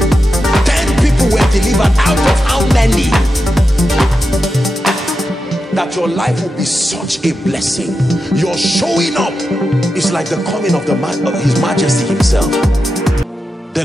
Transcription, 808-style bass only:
0.01 G1
0.33 G1
0.44 G1
0.76 G1
0.87 G1
1.20 G1
1.31 G1
1.63 G1
1.74 G1
2.06 G1
2.17 G1
2.49 G1
2.60 G1
2.92 G1
3.03 G1
3.35 G1
3.47 G1
3.79 G1
3.90 G1
4.22 G1
4.33 G1

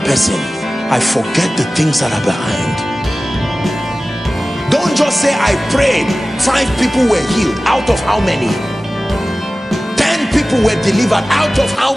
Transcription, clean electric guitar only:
0.00 F3 G3 A3 G4 C5
0.15 G3 G4 C5
0.31 G3 A3 G4 C5
0.61 A2 A3 C4 E4 B4
0.92 A3 C4 E4 B4
1.22 A2 A3 C4 E4 B4
1.39 C4 E4 B4
1.54 B3 D4 G4 B4
1.69 D4 G4 B4
1.99 D4 G4 B4
2.15 B3 D4 G4 B4
2.29 D4 G4 B4
2.44 B3 D4 G4 B4
2.60 D4 G4 B4
2.75 B3 D4 G4 B4
3.05 C4 E4 G4 D5
3.34 C4 E4 G4 D5
3.65 C4 E4 G4 D5
3.79 E4 G4 D5
3.94 muted clean electric guitar stroke
4.09 E4 G4 D5
4.25 F3 G3 A3 G4 C5
4.39 G3 G4 C5
4.55 G3 A3 G4 C5
4.70 G3 G4 C5
4.85 F3 G3 A3 G4 C5
5.00 G3 G4 C5
5.15 G3 A3 G4 C5
5.45 A2 A3 C4 E4 B4
5.76 A3 C4 E4 B4
6.06 A2 A3 C4 E4 B4
6.21 C4 E4 B4
6.37 B3 D4 G4 B4
6.52 D4 G4 B4
6.82 D4 G4 B4
6.97 B3 D4 G4 B4
7.12 D4 G4 B4
7.27 B3 D4 G4 B4
7.43 D4 G4 B4
7.58 B3 D4 G4 B4
7.89 C4 E4 G4 D5
8.18 C4 E4 G4 D5
8.48 C4 E4 G4 D5
8.65 E4 G4 D5
8.79 muted clean electric guitar stroke
8.95 E4 G4 D5
9.10 F3 G3 A3 G4 C5
9.26 G3 G4 C5
9.40 G3 A3 G4 C5
9.56 G3 G4 C5
9.71 F3 G3 A3 G4 C5
9.87 G3 G4 C5
10.04 G3 A3 G4 C5
10.34 A2 A3 C4 E4 B4
10.64 A3 C4 E4 B4
10.94 A2 A3 C4 E4 B4
11.11 C4 E4 B4
11.26 G3 B3 D4 B4
11.40 B3 D4 B4
11.71 B3 D4 B4

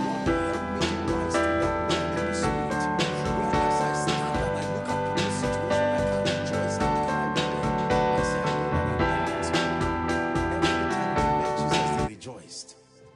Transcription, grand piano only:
Already playing: C3 D4 D#4 B4 C5 D5 G5
0.00 D#5 A5
0.14 D5 G5
0.27 E3 E4 G4 B4
0.53 E4 G4 B4
0.80 E4 G4 A4
1.08 E4 G4 B4
1.34 E4 G4 D5
1.62 E4 G4 A4
1.90 E4 G4 D5
2.16 E4 G4 B4
2.42 D3 D4 F#4 A4
2.70 D4 F#4 C5
2.98 D4 F#4 B4
3.24 D4 F#4 A4
3.53 D4 F#4 A4
3.79 D4 F#4 C5
4.07 D4 F#4 A4
4.34 G2 D4 G4 B4
4.88 D4 G4 B4
5.15 D4 G4 D5
5.42 D4 G4 B4
5.70 D4 G4 D5
5.98 D4 G4 B4
6.24 D4 G4 B4
6.53 D4 G4 A4
6.80 D3 D4 F#4 A4
7.08 D4 F#4 C5
7.35 D4 F#4 B4
7.62 D4 F#4 A4
7.90 D4 F#4 B4
8.16 D4 F#4 C5
8.44 D4 F#4 A4
8.72 D4 F#4 B4
8.99 E3 D4 E4 G4
9.26 D4 E4 G4
9.53 D4 E4 G4
9.81 D4 E4 G4
10.08 D4 E4 G4
10.35 D4 E4 G4
10.62 D4 E4 G4
10.89 D4 E4 F#4
11.15 D3 D4 F#4 A4
11.43 D4 F#4 A4
11.71 D4 F#4 A4
11.97 D4 F#4 A4

